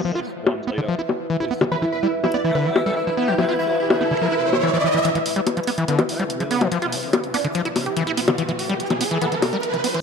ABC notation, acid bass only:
X:1
M:4/4
L:1/16
Q:1/4=144
K:Ephr
V:1 name="Acid bass" clef=bass
F, F z4 B, D, F, E z2 E, E B, D, | E, E, z G, z F, B, E, D, F, z G, z F, B, E, | F, F z4 B, D, F, E z2 E, E, E, E, | E, E, z G, z F, B, E, D, F, z G, z F, B, E, |
F, F z4 B, D, F, E z2 E, E B, D, | E, E, z G, z E, B, E, E, E, z G, z E, B, E, |]